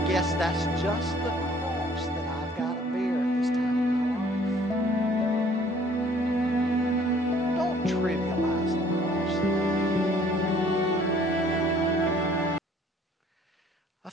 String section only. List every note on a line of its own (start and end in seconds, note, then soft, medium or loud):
0.00 2.58 E3 soft
0.00 2.59 D4 medium
0.00 2.58 A4 medium
0.00 2.58 F#5 medium
0.00 2.58 A5 medium
2.59 12.58 E3 medium
2.77 12.58 D4 medium
2.99 12.58 A5 medium
3.34 12.58 A4 medium
3.62 12.58 F#5 medium